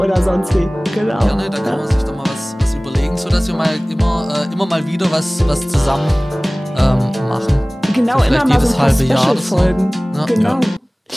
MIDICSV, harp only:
0, 0, Header, 1, 2, 480
1, 0, Start_track
1, 0, Tempo, 697674
1, 108, Time_signature, 4, 2, 24, 8
1, 7408, End_track
2, 0, Start_track
2, 0, Title_t, "Harp"
2, 0, Program_c, 0, 46
2, 0, Note_on_c, 0, 53, 87
2, 0, Note_on_c, 0, 57, 75
2, 0, Note_on_c, 0, 60, 89
2, 0, Note_on_c, 0, 64, 86
2, 0, Note_on_c, 0, 65, 75
2, 112, Note_on_c, 0, 43, 85
2, 142, Note_off_c, 0, 53, 0
2, 329, Note_on_c, 0, 50, 83
2, 583, Note_off_c, 0, 43, 0
2, 591, Note_on_c, 0, 43, 77
2, 728, Note_off_c, 0, 57, 0
2, 830, Note_on_c, 0, 55, 93
2, 964, Note_off_c, 0, 60, 0
2, 1071, Note_on_c, 0, 45, 70
2, 1102, Note_off_c, 0, 43, 0
2, 1102, Note_off_c, 0, 50, 0
2, 1102, Note_off_c, 0, 55, 0
2, 1189, Note_off_c, 0, 64, 0
2, 1300, Note_on_c, 0, 60, 78
2, 1553, Note_off_c, 0, 45, 0
2, 1561, Note_on_c, 0, 45, 90
2, 1610, Note_off_c, 0, 65, 0
2, 1790, Note_on_c, 0, 64, 85
2, 2025, Note_on_c, 0, 53, 87
2, 2062, Note_off_c, 0, 45, 0
2, 2066, Note_off_c, 0, 64, 0
2, 2281, Note_on_c, 0, 57, 76
2, 2498, Note_off_c, 0, 53, 0
2, 2506, Note_on_c, 0, 53, 70
2, 2739, Note_off_c, 0, 60, 0
2, 2741, Note_on_c, 0, 60, 89
2, 2988, Note_off_c, 0, 53, 0
2, 2996, Note_on_c, 0, 53, 66
2, 3233, Note_on_c, 0, 64, 85
2, 3467, Note_off_c, 0, 53, 0
2, 3476, Note_on_c, 0, 53, 85
2, 3716, Note_on_c, 0, 65, 76
2, 3954, Note_on_c, 0, 43, 83
2, 3982, Note_off_c, 0, 53, 0
2, 4170, Note_on_c, 0, 50, 84
2, 4424, Note_off_c, 0, 43, 0
2, 4433, Note_on_c, 0, 43, 76
2, 4571, Note_off_c, 0, 57, 0
2, 4670, Note_on_c, 0, 55, 94
2, 4805, Note_off_c, 0, 60, 0
2, 4911, Note_on_c, 0, 45, 75
2, 4942, Note_off_c, 0, 43, 0
2, 4942, Note_off_c, 0, 50, 0
2, 4942, Note_off_c, 0, 55, 0
2, 5030, Note_off_c, 0, 64, 0
2, 5141, Note_on_c, 0, 60, 80
2, 5392, Note_off_c, 0, 45, 0
2, 5401, Note_on_c, 0, 45, 90
2, 5452, Note_off_c, 0, 65, 0
2, 5629, Note_on_c, 0, 64, 92
2, 5862, Note_on_c, 0, 53, 90
2, 5902, Note_off_c, 0, 45, 0
2, 5904, Note_off_c, 0, 64, 0
2, 6119, Note_on_c, 0, 57, 77
2, 6337, Note_off_c, 0, 53, 0
2, 6345, Note_on_c, 0, 53, 75
2, 6577, Note_off_c, 0, 60, 0
2, 6580, Note_on_c, 0, 60, 87
2, 6827, Note_off_c, 0, 53, 0
2, 6835, Note_on_c, 0, 53, 72
2, 7072, Note_on_c, 0, 64, 88
2, 7308, Note_off_c, 0, 53, 0
2, 7316, Note_on_c, 0, 53, 90
2, 7408, Note_off_c, 0, 53, 0
2, 7408, Note_off_c, 0, 57, 0
2, 7408, Note_off_c, 0, 60, 0
2, 7408, Note_off_c, 0, 64, 0
2, 7408, End_track
0, 0, End_of_file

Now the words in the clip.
oder sonst wie. Genau. Gerne, da kann ja. man sich doch mal was, was überlegen, sodass wir mal immer, äh, immer mal wieder was, was zusammen ähm, machen. Genau, so immer mal so ein paar Special-Folgen. So. Ja. Genau.